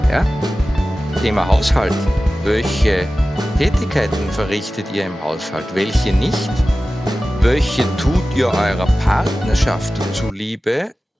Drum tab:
CC |----------------|----------------|----------------|----------------|
HH |o-o-o-o-o-o-o-o-|o-o-o-o-o-o-o-o-|o-o-o-o-o-o-o-o-|----------------|
SD |----o------oo---|----o-------o---|----o------oo---|------------o-o-|
BD |o-o---ooo-------|o-o---ooo-----o-|--o---ooo-------|----------------|

CC |x---------------|----------------|----------------|
HH |--o-o-o-o-o-o-o-|o-o-o-o-o-o-o-o-|o-o-o-o-o-o-o-o-|
SD |----o-------o---|----o-------o---|----o-------o---|
BD |o-o----oo-------|o-o----oo-------|o-o----oo-------|